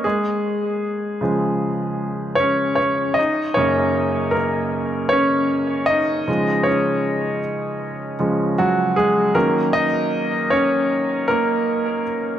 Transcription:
X:1
M:4/4
L:1/8
Q:1/4=78
K:C#mix
V:1 name="Grand piano"
[G,G]6 [Cc] [Cc] | [Dd] [Cc]2 [A,A]2 [Cc]2 [Dd]- | [Dd] [Cc]4 z [F,F] [G,G] | [A,A] [Dd]2 [Cc]2 [A,A]2 z |]
V:2 name="Grand piano" clef=bass
z3 [C,E,G,]3 z2 | z [F,,C,A,]6- [F,,C,A,] | [C,E,G,]3 z2 [C,E,G,] z2 | [D,F,C] z6 z |]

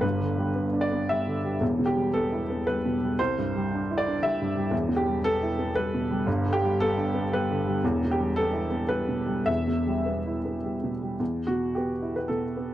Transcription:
X:1
M:3/4
L:1/16
Q:1/4=114
K:Em
V:1 name="Upright piano"
B6 d2 e4 | z2 G2 A4 B4 | c6 d2 e4 | z2 G2 A4 B4 |
z2 G2 A4 B4 | z2 G2 A4 B4 | e8- e2 z2 | z2 F2 G3 B A4 |]
V:2 name="Upright piano" clef=bass
(3[G,,,G,,]2 D,2 G,2 (3B,2 D2 B,2 (3G,2 D,2 G,2 | (3[E,,,E,,]2 B,,2 G,2 (3B,2 E2 B,2 (3G,2 B,,2 G,2 | (3C,,2 G,,2 G,2 (3D2 E2 D2 (3G,2 G,,2 G,2 | (3[E,,,E,,]2 B,,2 G,2 (3B,2 E2 B,2 (3G,2 B,,2 G,2 |
(3[G,,,G,,]2 D,2 G,2 (3B,2 D2 B,2 (3G,2 D,2 G,2 | (3[E,,,E,,]2 B,,2 G,2 (3B,2 E2 B,2 (3G,2 B,,2 G,2 | (3[E,,,E,,]2 B,,2 G,2 (3B,2 E2 B,2 (3G,2 B,,2 G,2 | E,,2 B,,2 B,2 E2 B,,2 B,2 |]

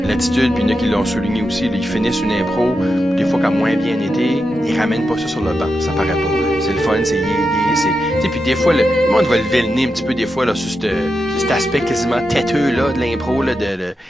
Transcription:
X:1
M:3/4
L:1/8
Q:1/4=66
K:D#m
V:1 name="Cello"
B,2 A,2 D2 | C3 B, A, F | [K:Eblyd] G3 A B2 | c4- c z |
G2 F2 E2 |]
V:2 name="Grand piano"
D,, [F,A,C] [F,A,C] [F,A,C] [F,A,C] [F,A,C] | F,, [D,A,D] [D,A,D] [D,A,D] [D,A,D] [D,A,D] | [K:Eblyd] E,, [E,B,D] [E,B,D] [E,B,D] [E,B,D] [E,B,D] | E,, [F,A,C] [F,A,C] [F,A,C] [F,A,C] [F,A,C] |
D,, [F,B,] [F,B,] [F,B,] E,, [G,B,] |]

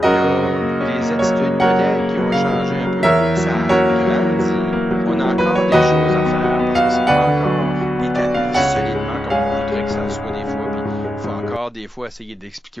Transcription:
X:1
M:4/4
L:1/16
Q:1/4=85
K:F#
V:1 name="Grand piano"
[FAd]6 c2 [Acf]4 e4 | [Ac=e]4 [FAc]8- [FAc]2 B c | [FBd]6 e2 [B=df]6 d e | [cf]4 [Gce]8- [Gce]2 z2 |]
V:2 name="Grand piano" clef=bass
F,, C, F, A, C A, F, C, F, C, A, F, C, F, C, F, | =E,, =E, F, A, C A, F, E, F, E, A, F, E, F, E, F, | D,, D, F, B, F B, F B, =D,, =D, F, B, F B, F B, | C,, G,, G, C G, C G, G,, G, G,, C G, G,, G, G,, G, |]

